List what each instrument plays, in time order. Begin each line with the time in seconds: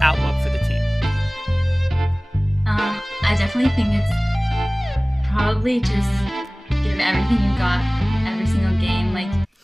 Already playing: fingered electric bass C2, lead electric guitar E5
0.15 fingered electric bass C2, clean electric guitar C4 E4 A4, lead electric guitar D5
0.61 fingered electric bass A1
1.03 fingered electric bass G1, clean electric guitar C4 E4 A4, lead electric guitar C5
1.48 fingered electric bass F1
1.91 fingered electric bass F1, clean electric guitar D4 F4 A4
2.34 fingered electric bass G1
2.77 clean electric guitar D4 F4 A4, lead electric guitar C5
3.22 fingered electric bass F1, lead electric guitar E5
3.46 lead electric guitar D5
3.64 fingered electric bass F1, clean electric guitar D4 F4 A4, lead electric guitar E5
3.87 fingered electric bass G1
4.09 fingered electric bass A1, lead electric guitar F5
4.35 lead electric guitar G5
4.51 clean electric guitar D4 F4 A4
4.96 fingered electric bass C2
5.39 fingered electric bass G1, clean electric guitar C4 E4 A4
5.83 fingered electric bass B1, lead electric guitar G3
6.26 clean electric guitar C4 E4 A4, lead electric guitar E4
6.70 fingered electric bass C2, lead electric guitar D4
7.13 fingered electric bass C2, clean electric guitar C4 E4 A4, lead electric guitar C4
7.36 fingered electric bass B1
7.57 fingered electric bass A1, lead electric guitar B3
7.81 lead electric guitar C4
8.01 fingered electric bass G1, lead electric guitar A3, clean electric guitar C4 E4 A4
8.45 fingered electric bass F1
8.87 fingered electric bass G1, clean electric guitar C4 D4 A4
9.13 lead electric guitar G3
9.33 fingered electric bass F1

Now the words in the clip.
outlook for the team? Um, I definitely think it's probably just give everything you got every single game. Like,